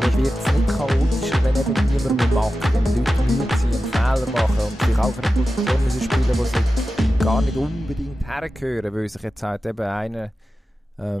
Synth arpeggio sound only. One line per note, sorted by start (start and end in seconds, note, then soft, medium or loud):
0.03 0.08 A#3 medium
0.14 0.22 G#3 loud
0.46 0.52 C4 medium
0.57 0.63 A#3 medium
0.68 0.76 G#3 loud
1.01 1.06 C4 medium
1.12 1.17 A#3 medium
1.23 1.30 G#3 loud
1.55 1.60 C4 medium
1.66 1.71 A#3 medium
1.77 1.85 G#3 loud
2.10 2.15 C4 medium
2.20 2.26 A#3 medium
2.31 2.39 G#3 loud
2.64 2.69 C4 medium
2.75 2.80 A#3 medium
2.86 2.94 G#3 loud
3.18 3.24 C4 medium
3.29 3.34 A#3 medium
3.40 3.48 G#3 loud
3.73 3.78 C4 medium
3.84 3.89 A#3 medium
3.94 4.02 G#3 loud
4.27 4.32 C4 medium
4.38 4.43 A#3 medium
4.49 4.57 G#3 loud
4.81 4.87 C4 medium
4.92 4.97 A#3 medium
5.03 5.11 G#3 loud
5.36 5.41 C4 medium
5.46 5.52 A#3 medium
5.57 5.65 G#3 loud
5.90 5.95 C4 medium
6.01 6.06 A#3 medium
6.12 6.20 G#3 loud
6.34 6.39 A#3 medium
6.44 6.48 A#3 medium
6.55 6.61 A#3 loud
6.77 6.82 C4 loud
6.88 6.93 A#4 medium
6.99 7.11 A3 medium
7.20 7.41 A3 medium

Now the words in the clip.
Aber wird es nicht chaotischer, wenn eben niemand mehr mag, wenn Leute müde sind und Fehler machen und vielleicht auch auf einer Position müssen spielen, wo sie gar nicht unbedingt hergehören, weil sich jetzt halt eben einer ähm,